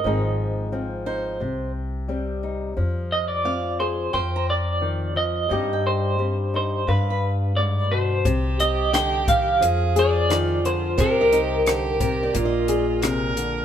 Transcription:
<<
  \new Staff \with { instrumentName = "Steel-string acoustic guitar" } { \time 4/4 \key c \minor \tempo 4 = 88 <bes' ees''>8 r4 c''4 r4. | r4 f''4 g''16 bes''4~ bes''16 r8 | ees''16 g''4~ g''16 r8 f''16 b''4~ b''16 r8 | r4 ees''4~ ees''16 r4. r16 |
c''16 ees''4~ ees''16 bes'16 d''16 ees''4 r4 | }
  \new Staff \with { instrumentName = "Clean electric guitar" } { \time 4/4 \key c \minor ees''8 r2. r8 | r8 ees''16 d''8. c''8 c''8 d''4 ees''8~ | ees''8 c''4 c''8 b'4 d''8 c''8~ | c''8 ees''8 g''8 f''4 d''4 c''8 |
bes'2. r4 | }
  \new Staff \with { instrumentName = "Viola" } { \time 4/4 \key c \minor r1 | r1 | r1 | g'2 aes'4 f'4 |
g'4 g'4 f'4 bes'4 | }
  \new Staff \with { instrumentName = "Nylon-string guitar" } { \clef bass \time 4/4 \key c \minor << { <f c' ees' aes'>4 c'8 ees'8 r4 c'8 ees'8 | r4 f'8 aes'8 r2 | <g c' ees' g'>4 c'8 ees'8 r2 | r8 g'4. r8 aes'4. |
r8 ees'4. r8 aes'4. | } \\ { aes,4 f4 c4 g4 | f4 c'4 f4 ees8 f8 | g,4 g4 g,4 aes,8 b,8 | c4 d8 ees8 f4 ees8 d8 |
c4 d8 c8 bes,4 c8 d8 | } >> }
  \new Staff \with { instrumentName = "Upright bass" } { \clef bass \time 4/4 \key c \minor aes,,2 c,2 | f,2 f,2 | g,2 g,2 | c,2 f,2 |
c,2 bes,,2 | }
  \new DrumStaff \with { instrumentName = "Drums" } \drummode { \time 4/4 r4 r4 r4 r4 | r4 r4 r4 r4 | r4 r4 r4 r4 | <hh bd>8 hh8 <hh ss>8 <hh bd>8 hh8 hh8 <hh ss>8 hh8 |
<hh bd>8 hh8 <hh ss>8 <hh bd>8 hh8 hh8 <hh ss>8 hh8 | }
>>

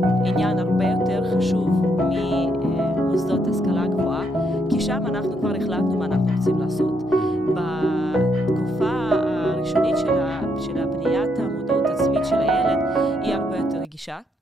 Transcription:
\new Staff \with { instrumentName = "Felt piano" } { \time 6/8 \key b \major \tempo 4. = 62 << { <b' fis''>16 b'16 fis''16 b'16 fis16 fis''16 b'16 ais'16 b'16 fis16 e16 b'16 | e''16 gis'16 e''16 gis'16 gis16 e''16 gis'16 fis'16 gis'16 gis16 fis16 gis'16 | e''16 gis'16 e''16 gis'16 gis16 e''16 gis'16 fis'16 gis'16 gis16 fis16 gis'16 | r4. fis'4. |
b'4. dis''4 e''16 dis''16 | cis''4. b'4 cis''16 dis''16 | cis''16 dis''16 e''16 fis''16 e''8 cis''4. | } \\ { <b,, fis>8 dis8 fis,8 fis8 fis,8 fis8 | cis,8 cis'8 e8 cis'8 gis,8 cis'8 | cis,8 e8 gis,8 cis'8 gis,8 cis'8 | b,,8 <dis fis'>8 <dis' fis'>8 dis'8 <dis fis'>8 <dis' fis'>8 |
b,,8 <dis fis'>8 <dis' fis'>8 <dis' fis'>8 <dis fis'>8 <dis' fis'>8 | cis,8 <gis e'>8 <cis' e'>8 <cis' e'>8 <gis e'>8 <cis' e'>8 | cis,8 <gis e'>8 <cis' e'>8 <cis' e'>8 <gis e'>8 <cis' e'>8 | } >> }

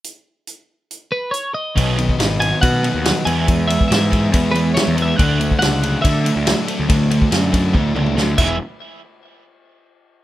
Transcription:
<<
  \new Staff \with { instrumentName = "Clean electric guitar" } { \time 4/4 \key e \mixolydian \tempo 4 = 141 r2 r8 b'8 cis''8 dis''8~ | dis''4. gis''8 fis''4. gis''8~ | gis''8 e''8 e''4 r8 b'8 \tuplet 3/2 { cis''8. r16 e''8 } | fis''4 fis''4 e''2~ |
e''2. r8 e''8 | r1 | }
  \new Staff \with { instrumentName = "Transistor combo organ" } { \time 4/4 \key e \mixolydian << { r1 | <dis' dis''>2.~ <dis' dis''>8 <e' e''>8~ | <e' e''>1~ | <e' e''>1~ |
<e' e''>2.~ <e' e''>8 <gis b e' b' e''>8 | r1 | } \\ { r1 | b'1~ | b'1 | a'1~ |
a'2.~ a'8 r8 | r1 | } >> }
  \new Staff \with { instrumentName = "Transistor combo organ" } { \time 4/4 \key e \mixolydian r1 | <fis b>2.~ <fis b>8 <gis b>8~ | <gis b>1 | <fis d'>1~ |
<fis d'>2.~ <fis d'>8 r8 | r1 | }
  \new Staff \with { instrumentName = "Distorted electric guitar" } { \time 4/4 \key e \mixolydian r1 | b,8 b8 dis'8 fis'8 b8 dis'8 fis8 e,8 | e,8 b8 e'8 gis'8 b8 e'8 e8 b8 | d8 a8 d'8 e'8 a8 d'8 fis8 a8 |
d8 a8 d'8 e'8 a8 d'8 fis8 <e, b, e gis b gis'>8 | r1 | }
  \new Staff \with { instrumentName = "Overdriven electric guitar" } { \clef bass \time 4/4 \key e \mixolydian r1 | <b, dis fis>8 <b, dis>8 <b, dis>8 <b, dis>8 <b, dis>8 <b, dis>8 <b, dis>8 <e gis b>8 | <e gis>8 <e gis>8 <e gis>8 <e gis>8 <e gis>8 <e gis>8 <e gis>8 <e gis>8 | <d a d'>8 <d a>8 <d a>8 <d a>8 <d a>8 <d a>8 <d a>8 <d a>8 |
<d a>8 <d a>8 <d a>8 <d a>8 <d a>8 <d a>8 <d a>8 <e gis b e' gis'>8 | r1 | }
  \new Staff \with { instrumentName = "Picked electric bass" } { \clef bass \time 4/4 \key e \mixolydian r1 | b,,4 gis,,4 b,8. dis,8 r16 e,8~ | e,4 gis,4 e,4~ e,16 e,8. | d,4 cis,4 d8. d,8 r8 d,16 |
d,4 fis,4 d,8 cis,8 d,8 e,,8 | r1 | }
  \new DrumStaff \with { instrumentName = "Drums" } \drummode { \time 4/4 hh4 hh4 hh4 hh4 | <bd cymr>8 cymr16 bd16 <cymr sn>8 cymr8 <bd cymr>8 cymr8 <cymr sn>8 cymr8 | <bd cymr>8 cymr16 bd16 <cymr sn>8 <bd cymr>8 <bd cymr>8 cymr8 <cymr sn>8 cymr8 | <bd cymr>8 cymr16 bd16 <cymr sn>8 cymr8 <bd cymr>8 cymr8 <cymr sn>8 cymr8 |
<bd cymr>8 cymr16 bd16 <cymr sn>8 <bd cymr>8 <bd tommh>8 toml16 toml16 sn8 <cymc bd>8 | r4 r4 r4 r4 | }
>>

